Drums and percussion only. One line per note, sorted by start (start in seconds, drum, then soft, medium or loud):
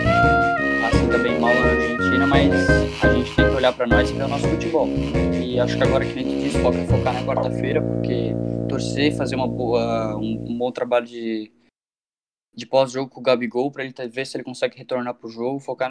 0.05 low conga medium
0.23 high conga medium
0.23 short guiro medium
0.40 short guiro medium
0.58 high conga soft
0.58 long guiro medium
0.93 high conga medium
0.93 low conga medium
0.93 short guiro medium
1.11 short guiro medium
1.28 high conga soft
1.28 long guiro medium
1.63 high conga medium
1.63 short guiro medium
1.81 short guiro medium
1.98 high conga soft
1.98 long guiro medium
2.33 high conga medium
2.33 short guiro medium
2.51 short guiro medium
2.68 high conga loud
2.68 long guiro medium
3.03 high conga medium
3.03 long guiro medium
3.38 high conga loud
3.38 long guiro medium
3.91 high conga loud
3.91 long guiro loud
4.09 high conga soft
4.09 long guiro medium
4.44 high conga medium
4.44 short guiro medium
4.62 short guiro medium
4.79 high conga soft
4.79 long guiro medium
4.97 high conga medium
5.14 high conga medium
5.14 short guiro medium
5.32 short guiro medium
5.49 high conga soft
5.49 long guiro medium
5.85 high conga medium
5.85 short guiro medium
6.02 short guiro medium
6.19 high conga soft
6.19 long guiro medium
6.54 high conga medium
6.54 short guiro medium
6.72 short guiro medium
6.89 low conga medium
6.89 long guiro medium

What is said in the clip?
O Racing tá bem mal lá na Argentina, mas a gente tem que olhar para nós e ver o nosso futebol. E acho que agora, que nem tu disse, foca é focar na quarta-feira, porque torcer, fazer uma boa, um, um bom trabalho de, de pós-jogo com o Gabigol, para ele ver se ele consegue retornar pro jogo, focar